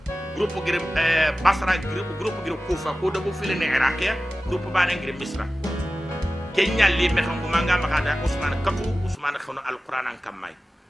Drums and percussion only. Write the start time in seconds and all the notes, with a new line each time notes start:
0.06 kick, ride
0.49 hi-hat pedal, ride
0.79 ride
0.94 kick
1.38 cross-stick, hi-hat pedal, ride
1.68 snare, ride
1.82 kick, ride
2.27 hi-hat pedal, ride
2.71 kick, ride
3.14 cross-stick, hi-hat pedal, ride
3.44 snare, ride
3.88 snare
4.02 hi-hat pedal, ride
4.31 ride
4.46 kick
4.90 cross-stick, hi-hat pedal, ride
5.20 ride
5.34 kick, ride
5.64 snare, ride
5.79 hi-hat pedal
6.22 kick, ride
6.65 kick, snare, hi-hat pedal, ride
7.09 kick, ride
7.53 kick, snare, hi-hat pedal, ride
7.82 ride
7.97 kick, ride
8.26 kick, crash
8.41 hi-hat pedal
8.69 ride
8.84 kick, ride